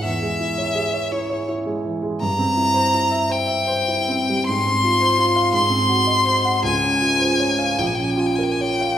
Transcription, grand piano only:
0.04 E2
0.22 G#3
0.40 E4
0.58 C#5
0.75 G#4
0.94 C#5
1.12 E4
1.30 C#5
1.48 E4
1.66 G#3
1.84 E3
2.02 G#3
2.22 G2
2.39 C4
2.57 E4
2.74 C5
2.93 E4
3.11 E5
3.29 C5
3.47 E5
3.67 C5
3.88 E4
4.09 C4
4.29 G3
4.49 G#2
4.66 C4
4.83 F4
5.00 C5
5.18 F4
5.36 F5
5.53 G#2
5.70 C4
5.89 F#4
6.07 D#5
6.25 C5
6.45 F#5
6.63 C#2
6.83 C#4
7.02 F4
7.20 C5
7.40 C#5
7.59 F5
7.78 A#1
7.98 C#4
8.17 F4
8.39 A#4
8.61 C#5
8.81 F5

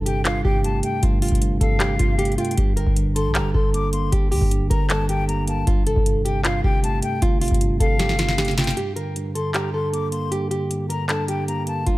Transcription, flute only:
0.06 G5
0.25 F5
0.45 G5
0.64 A5
0.84 G5
1.60 F5
2.38 G5
3.16 C6
3.35 A#5
3.54 C6
3.74 D6
3.93 C6
4.70 A#5
4.90 A5
5.09 G5
5.28 A#5
5.48 A5
6.25 G5
6.44 F5
6.64 G5
6.83 A5
7.03 G5
7.80 F5
8.58 G5
9.35 C6
9.55 A#5
9.74 C6
9.93 D6
10.12 C6
10.90 A#5
11.09 A5
11.28 G5
11.48 A#5
11.67 A5

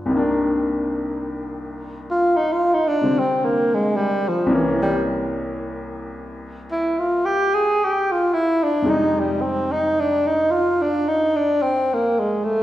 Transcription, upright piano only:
Already playing: D3 F3 G#3 B3
0.06 C2 C3
0.11 D#3 A#3
0.17 D4
3.01 C3 D3 G3 C4
4.46 C2 C3 E3
4.51 A#3 C#4
8.82 F2 C3 G3 G#3
8.87 D#4

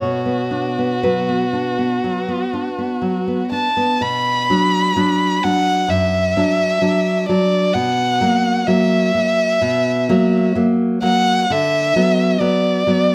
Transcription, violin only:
0.01 F#4
3.52 A5
4.01 B5
5.43 F#5
5.90 E5
7.29 D5
7.73 F#5
8.67 E5
11.03 F#5
11.51 E5
12.40 D5

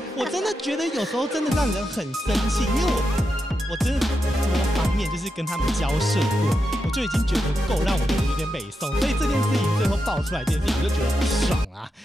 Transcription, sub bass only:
1.52 G#1
2.25 G#1
2.67 G#1
2.97 G#1
3.18 C#2
3.92 C#2
4.34 C#2
4.64 G#1
4.85 G#1
5.59 G#1
6.00 G#2
6.31 G#2
6.51 G1
7.25 G1
7.67 G1
8.18 G#1
8.92 G#1
9.34 G#2
9.64 G#2
9.85 C#2
10.59 C#2
11.00 C#2
11.31 G#1
11.51 G#1

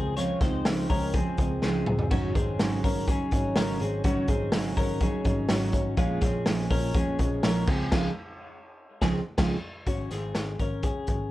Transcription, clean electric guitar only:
Already playing: C4 G#4
0.17 F4 C#5
0.41 D#4 C5
0.90 C#4 A#4
1.14 C4 G#4
1.63 C4 G#4
2.11 C#4 F#4
2.35 C4 G#4
2.84 C#4 A#4
3.08 C#4 G#4
3.57 C#4 A#4
3.81 C4 G#4
4.05 C#4 F#4
4.29 C4 G#4
4.77 C#4 A#4
5.01 C#4 G#4
5.49 C#4 F#4
5.98 G#3 F4
6.22 C4 G#4
6.71 C#4 A#4
6.95 C#4 G#4
7.44 C#4 A#4
7.68 C4 G#4
7.92 G#3 F4
9.02 C4 G#4
9.38 G#3 F4
9.87 C#4 F#4
10.11 C4 G#4
10.60 C#4 A#4
10.84 C#4 G#4

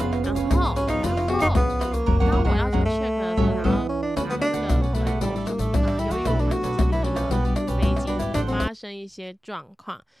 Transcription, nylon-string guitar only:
0.00 F3 B3 C#4 G#4
0.52 F3 B3 C#4 G#4
0.89 B3 C#4 G#4
1.03 F3
1.28 B3 C#4 G#4
1.55 F3 B3 C#4 G#4
2.08 F#3 A#3 C#4
2.22 F#3 A#3 C#4
2.32 F#3 A#3 C#4
2.45 F#3 A#3 C#4
2.74 F#3 A#3 C#4
3.38 G3 A3 C#4
3.65 G3 A3 C#4
4.17 D3 A3 B3 F#4
4.31 A3 B3 F#4
4.69 A2 A3 B3 F#4
4.94 A3 B3 F#4
5.21 A2 G3 D4 E4
5.33 G3 D4 E4
5.72 E3 G3 D4 E4
5.98 G3 D4 E4
6.25 B2 A3 D4 F#4
6.39 A3 D4 F#4
6.78 F#3 A3 D4 F#4
7.03 A3 D4 F#4
7.30 B2 G3 D4 F#4
7.44 G3 D4 F#4
7.83 B2 G3 D4 F#4
8.07 G3 D4 F#4
8.34 A2 F#3 C4 D4
8.48 F#3 C4 D4

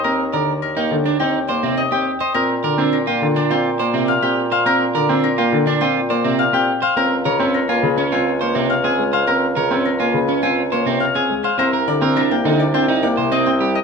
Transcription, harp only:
Already playing: D5 D#5 G5
0.04 A#4
0.33 D5
0.62 A#4
0.77 G5
1.05 D5
1.20 G5
1.48 D5
1.77 D#5
1.92 G5
2.20 D#5
2.34 A#4
2.64 D5
2.93 A#4
3.07 G5
3.36 D5
3.51 G5
3.79 D5
4.08 F5
4.22 G5
4.52 F5
4.66 A#4
4.95 D5
5.24 A#4
5.38 G5
5.67 D5
5.81 G5
6.10 D5
6.39 F5
6.54 G5
6.82 F5
6.97 A#4
7.25 C#5
7.54 A#4
7.69 G#5
7.98 C#5
8.12 G#5
8.41 C#5
8.70 F5
8.85 G#5
9.13 F5
9.27 A#4
9.56 C#5
9.85 A#4
10.00 G#5
10.28 C#5
10.43 G#5
10.72 C#5
11.00 F5
11.15 G#5
11.44 F5
11.59 A#4
11.88 D5
12.17 A#4
12.31 G5
12.60 D5
12.74 G5
13.03 D5
13.32 D#5
13.46 G5
13.75 D#5

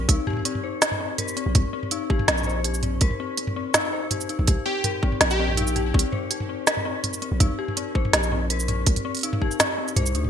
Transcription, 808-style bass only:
0.09 C2
1.46 A#1
1.55 C2
2.28 A#1
3.01 C2
4.39 A#1
4.48 C2
5.21 A#1
5.94 C2
7.32 A#1
7.40 C2
8.13 A#1
8.87 C2
9.96 C2
10.15 D2

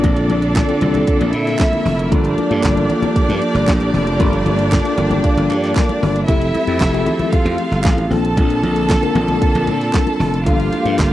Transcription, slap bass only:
0.04 A#1
0.30 A#1
0.82 C2
1.21 A#1
1.33 A#2
1.85 F1
2.12 G1
2.51 G2
2.64 G1
3.29 G2
3.54 G1
3.68 A#1
3.94 F1
4.20 G1
4.46 G1
4.97 G1
5.37 G1
5.50 G2
6.03 G1
6.28 F1
6.67 F2
6.81 F1
7.45 F2
7.71 G1
7.85 A1
8.10 A#1
8.37 A#1
8.63 A#1
9.15 A#1
9.55 A#1
9.67 A#2
10.20 F1
10.46 G1
10.85 G2
10.99 G1

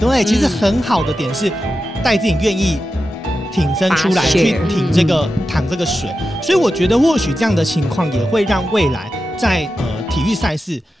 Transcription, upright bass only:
0.00 C#2
0.21 muted upright bass stroke
0.32 C#2
0.52 muted upright bass stroke
0.64 E1
0.84 muted upright bass stroke
0.96 G#1
1.17 muted upright bass stroke
1.29 B1
1.50 A1
1.63 E1
1.83 muted upright bass stroke
1.95 A1
2.28 C#2
2.48 muted upright bass stroke
2.61 C#2
2.82 muted upright bass stroke
2.93 C#2
3.13 muted upright bass stroke
3.26 B1
3.45 muted upright bass stroke
3.58 D#2
3.79 muted upright bass stroke
3.91 F#2
4.11 E2
4.24 B1
4.56 E2
4.76 muted upright bass stroke
4.89 G#2
5.09 muted upright bass stroke
5.21 A2
5.41 muted upright bass stroke
5.53 D#2
5.74 muted upright bass stroke
5.87 E1
6.07 muted upright bass stroke
6.18 G#1
6.40 muted upright bass stroke
6.51 B1
6.71 A1
6.83 A1
7.04 muted upright bass stroke
7.16 B1
7.38 muted upright bass stroke
7.49 G#2
7.70 muted upright bass stroke
7.82 A2
8.03 muted upright bass stroke
8.15 G#2
8.35 muted upright bass stroke
8.48 B1
8.80 D#2
9.00 muted upright bass stroke
9.12 F#2
9.32 E2
9.45 D#2
9.64 muted upright bass stroke
9.76 E1
9.97 muted upright bass stroke
10.08 C#2
10.29 muted upright bass stroke
10.41 C#2

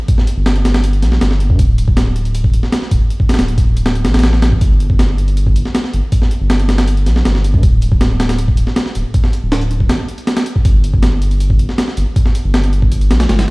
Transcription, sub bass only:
0.37 G1
1.03 A#1
1.22 G1
1.50 G2
1.59 D1
1.88 D1
2.91 D1
3.38 D1
4.05 A1
4.14 A1
4.61 G1
4.90 G1
5.93 G1
6.41 G1
7.06 A#1
7.25 G1
7.54 G2
7.63 D1
7.92 D1
8.95 D1
9.43 D1
9.89 A1
10.65 G1
10.93 G1
11.97 G1
12.44 G1
13.10 A#1
13.29 G1

